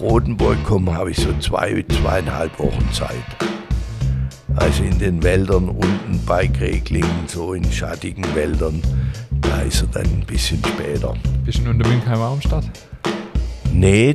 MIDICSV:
0, 0, Header, 1, 4, 480
1, 0, Start_track
1, 0, Tempo, 602410
1, 320, Time_signature, 4, 2, 24, 8
1, 11140, End_track
2, 0, Start_track
2, 0, Title_t, "Fingered electric bass"
2, 0, Program_c, 0, 33
2, 74, Note_on_c, 0, 37, 96
2, 186, Note_off_c, 0, 37, 0
2, 313, Note_on_c, 0, 38, 98
2, 488, Note_off_c, 0, 38, 0
2, 936, Note_on_c, 0, 38, 101
2, 1095, Note_off_c, 0, 38, 0
2, 1512, Note_on_c, 0, 38, 107
2, 1687, Note_off_c, 0, 38, 0
2, 2233, Note_on_c, 0, 33, 104
2, 2418, Note_off_c, 0, 33, 0
2, 3192, Note_on_c, 0, 36, 84
2, 3378, Note_off_c, 0, 36, 0
2, 3577, Note_on_c, 0, 37, 94
2, 3653, Note_off_c, 0, 37, 0
2, 3674, Note_on_c, 0, 37, 109
2, 3859, Note_off_c, 0, 37, 0
2, 3919, Note_on_c, 0, 33, 92
2, 4029, Note_off_c, 0, 33, 0
2, 4156, Note_on_c, 0, 31, 110
2, 4267, Note_off_c, 0, 31, 0
2, 4545, Note_on_c, 0, 33, 86
2, 4618, Note_off_c, 0, 33, 0
2, 4882, Note_on_c, 0, 33, 87
2, 5065, Note_off_c, 0, 33, 0
2, 5119, Note_on_c, 0, 36, 92
2, 5303, Note_off_c, 0, 36, 0
2, 5507, Note_on_c, 0, 38, 95
2, 5580, Note_off_c, 0, 38, 0
2, 6084, Note_on_c, 0, 33, 98
2, 6266, Note_off_c, 0, 33, 0
2, 7043, Note_on_c, 0, 36, 96
2, 7226, Note_off_c, 0, 36, 0
2, 7422, Note_on_c, 0, 37, 93
2, 7497, Note_off_c, 0, 37, 0
2, 7525, Note_on_c, 0, 37, 99
2, 7706, Note_off_c, 0, 37, 0
2, 7762, Note_on_c, 0, 33, 99
2, 7872, Note_off_c, 0, 33, 0
2, 8001, Note_on_c, 0, 31, 111
2, 8111, Note_off_c, 0, 31, 0
2, 8390, Note_on_c, 0, 33, 85
2, 8462, Note_off_c, 0, 33, 0
2, 8718, Note_on_c, 0, 33, 85
2, 8902, Note_off_c, 0, 33, 0
2, 8961, Note_on_c, 0, 36, 97
2, 9144, Note_off_c, 0, 36, 0
2, 9339, Note_on_c, 0, 38, 88
2, 9415, Note_off_c, 0, 38, 0
2, 9920, Note_on_c, 0, 33, 85
2, 10102, Note_off_c, 0, 33, 0
2, 10878, Note_on_c, 0, 36, 95
2, 11060, Note_off_c, 0, 36, 0
2, 11140, End_track
3, 0, Start_track
3, 0, Title_t, "Muted fingered electric bass strokes"
3, 2613, Note_on_c, 9, 29, 48
3, 2692, Note_off_c, 9, 29, 0
3, 6463, Note_on_c, 9, 29, 48
3, 6543, Note_off_c, 9, 29, 0
3, 10298, Note_on_c, 9, 29, 45
3, 10378, Note_off_c, 9, 29, 0
3, 11140, End_track
4, 0, Start_track
4, 0, Title_t, "Drums"
4, 73, Note_on_c, 9, 42, 65
4, 75, Note_on_c, 9, 36, 83
4, 152, Note_off_c, 9, 42, 0
4, 155, Note_off_c, 9, 36, 0
4, 315, Note_on_c, 9, 36, 106
4, 316, Note_on_c, 9, 49, 79
4, 318, Note_on_c, 9, 38, 98
4, 395, Note_off_c, 9, 36, 0
4, 395, Note_off_c, 9, 49, 0
4, 398, Note_off_c, 9, 38, 0
4, 938, Note_on_c, 9, 36, 118
4, 941, Note_on_c, 9, 38, 116
4, 1018, Note_off_c, 9, 36, 0
4, 1021, Note_off_c, 9, 38, 0
4, 1512, Note_on_c, 9, 49, 79
4, 1513, Note_on_c, 9, 36, 108
4, 1514, Note_on_c, 9, 38, 97
4, 1592, Note_off_c, 9, 49, 0
4, 1593, Note_off_c, 9, 36, 0
4, 1594, Note_off_c, 9, 38, 0
4, 2232, Note_on_c, 9, 49, 86
4, 2233, Note_on_c, 9, 36, 101
4, 2312, Note_off_c, 9, 36, 0
4, 2312, Note_off_c, 9, 49, 0
4, 2473, Note_on_c, 9, 42, 77
4, 2553, Note_off_c, 9, 42, 0
4, 2710, Note_on_c, 9, 42, 80
4, 2718, Note_on_c, 9, 38, 105
4, 2718, Note_on_c, 9, 39, 88
4, 2790, Note_off_c, 9, 42, 0
4, 2798, Note_off_c, 9, 38, 0
4, 2798, Note_off_c, 9, 39, 0
4, 2954, Note_on_c, 9, 36, 86
4, 2955, Note_on_c, 9, 46, 66
4, 3034, Note_off_c, 9, 36, 0
4, 3034, Note_off_c, 9, 46, 0
4, 3193, Note_on_c, 9, 42, 69
4, 3194, Note_on_c, 9, 36, 69
4, 3273, Note_off_c, 9, 42, 0
4, 3274, Note_off_c, 9, 36, 0
4, 3435, Note_on_c, 9, 42, 65
4, 3514, Note_off_c, 9, 42, 0
4, 3675, Note_on_c, 9, 42, 96
4, 3678, Note_on_c, 9, 38, 111
4, 3678, Note_on_c, 9, 39, 90
4, 3755, Note_off_c, 9, 42, 0
4, 3758, Note_off_c, 9, 38, 0
4, 3758, Note_off_c, 9, 39, 0
4, 3917, Note_on_c, 9, 36, 85
4, 3917, Note_on_c, 9, 42, 61
4, 3997, Note_off_c, 9, 36, 0
4, 3997, Note_off_c, 9, 42, 0
4, 4159, Note_on_c, 9, 36, 97
4, 4160, Note_on_c, 9, 42, 92
4, 4239, Note_off_c, 9, 36, 0
4, 4239, Note_off_c, 9, 42, 0
4, 4397, Note_on_c, 9, 42, 83
4, 4400, Note_on_c, 9, 36, 84
4, 4477, Note_off_c, 9, 42, 0
4, 4480, Note_off_c, 9, 36, 0
4, 4641, Note_on_c, 9, 42, 79
4, 4649, Note_on_c, 9, 38, 114
4, 4649, Note_on_c, 9, 39, 101
4, 4721, Note_off_c, 9, 42, 0
4, 4728, Note_off_c, 9, 38, 0
4, 4728, Note_off_c, 9, 39, 0
4, 4884, Note_on_c, 9, 46, 65
4, 4964, Note_off_c, 9, 46, 0
4, 5116, Note_on_c, 9, 42, 71
4, 5120, Note_on_c, 9, 36, 75
4, 5196, Note_off_c, 9, 42, 0
4, 5200, Note_off_c, 9, 36, 0
4, 5357, Note_on_c, 9, 42, 67
4, 5362, Note_on_c, 9, 36, 80
4, 5437, Note_off_c, 9, 42, 0
4, 5442, Note_off_c, 9, 36, 0
4, 5600, Note_on_c, 9, 42, 98
4, 5603, Note_on_c, 9, 38, 119
4, 5603, Note_on_c, 9, 39, 89
4, 5680, Note_off_c, 9, 42, 0
4, 5683, Note_off_c, 9, 38, 0
4, 5683, Note_off_c, 9, 39, 0
4, 5845, Note_on_c, 9, 42, 69
4, 5925, Note_off_c, 9, 42, 0
4, 6083, Note_on_c, 9, 42, 93
4, 6084, Note_on_c, 9, 36, 91
4, 6162, Note_off_c, 9, 42, 0
4, 6163, Note_off_c, 9, 36, 0
4, 6320, Note_on_c, 9, 42, 78
4, 6399, Note_off_c, 9, 42, 0
4, 6560, Note_on_c, 9, 42, 84
4, 6568, Note_on_c, 9, 38, 112
4, 6568, Note_on_c, 9, 39, 92
4, 6640, Note_off_c, 9, 42, 0
4, 6647, Note_off_c, 9, 38, 0
4, 6647, Note_off_c, 9, 39, 0
4, 6803, Note_on_c, 9, 36, 92
4, 6803, Note_on_c, 9, 46, 65
4, 6882, Note_off_c, 9, 46, 0
4, 6883, Note_off_c, 9, 36, 0
4, 7041, Note_on_c, 9, 42, 75
4, 7042, Note_on_c, 9, 36, 77
4, 7121, Note_off_c, 9, 36, 0
4, 7121, Note_off_c, 9, 42, 0
4, 7284, Note_on_c, 9, 42, 71
4, 7363, Note_off_c, 9, 42, 0
4, 7520, Note_on_c, 9, 42, 92
4, 7523, Note_on_c, 9, 38, 121
4, 7523, Note_on_c, 9, 39, 82
4, 7600, Note_off_c, 9, 42, 0
4, 7603, Note_off_c, 9, 38, 0
4, 7603, Note_off_c, 9, 39, 0
4, 7763, Note_on_c, 9, 36, 84
4, 7763, Note_on_c, 9, 42, 71
4, 7842, Note_off_c, 9, 36, 0
4, 7843, Note_off_c, 9, 42, 0
4, 8004, Note_on_c, 9, 36, 101
4, 8004, Note_on_c, 9, 42, 84
4, 8083, Note_off_c, 9, 36, 0
4, 8083, Note_off_c, 9, 42, 0
4, 8244, Note_on_c, 9, 36, 97
4, 8245, Note_on_c, 9, 46, 85
4, 8324, Note_off_c, 9, 36, 0
4, 8324, Note_off_c, 9, 46, 0
4, 8479, Note_on_c, 9, 42, 80
4, 8486, Note_on_c, 9, 38, 106
4, 8486, Note_on_c, 9, 39, 94
4, 8558, Note_off_c, 9, 42, 0
4, 8566, Note_off_c, 9, 38, 0
4, 8566, Note_off_c, 9, 39, 0
4, 8727, Note_on_c, 9, 42, 68
4, 8807, Note_off_c, 9, 42, 0
4, 8961, Note_on_c, 9, 42, 64
4, 8962, Note_on_c, 9, 36, 84
4, 9040, Note_off_c, 9, 42, 0
4, 9042, Note_off_c, 9, 36, 0
4, 9199, Note_on_c, 9, 42, 68
4, 9203, Note_on_c, 9, 36, 92
4, 9278, Note_off_c, 9, 42, 0
4, 9283, Note_off_c, 9, 36, 0
4, 9439, Note_on_c, 9, 42, 87
4, 9441, Note_on_c, 9, 38, 116
4, 9441, Note_on_c, 9, 39, 85
4, 9518, Note_off_c, 9, 42, 0
4, 9521, Note_off_c, 9, 38, 0
4, 9521, Note_off_c, 9, 39, 0
4, 9679, Note_on_c, 9, 46, 64
4, 9759, Note_off_c, 9, 46, 0
4, 9920, Note_on_c, 9, 42, 79
4, 9921, Note_on_c, 9, 36, 105
4, 9999, Note_off_c, 9, 42, 0
4, 10001, Note_off_c, 9, 36, 0
4, 10155, Note_on_c, 9, 42, 74
4, 10235, Note_off_c, 9, 42, 0
4, 10396, Note_on_c, 9, 42, 88
4, 10403, Note_on_c, 9, 38, 112
4, 10403, Note_on_c, 9, 39, 84
4, 10476, Note_off_c, 9, 42, 0
4, 10483, Note_off_c, 9, 38, 0
4, 10483, Note_off_c, 9, 39, 0
4, 10639, Note_on_c, 9, 36, 100
4, 10640, Note_on_c, 9, 46, 70
4, 10719, Note_off_c, 9, 36, 0
4, 10720, Note_off_c, 9, 46, 0
4, 10878, Note_on_c, 9, 36, 74
4, 10879, Note_on_c, 9, 42, 75
4, 10958, Note_off_c, 9, 36, 0
4, 10959, Note_off_c, 9, 42, 0
4, 11115, Note_on_c, 9, 42, 64
4, 11140, Note_off_c, 9, 42, 0
4, 11140, End_track
0, 0, End_of_file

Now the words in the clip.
Rotenburg komme, habe ich so zwei, zweieinhalb Wochen Zeit. Also in den Wäldern unten bei Greglingen, so in schattigen Wäldern, da ist er dann ein bisschen später. Bist du in Untermünkheimer am Start? Nee,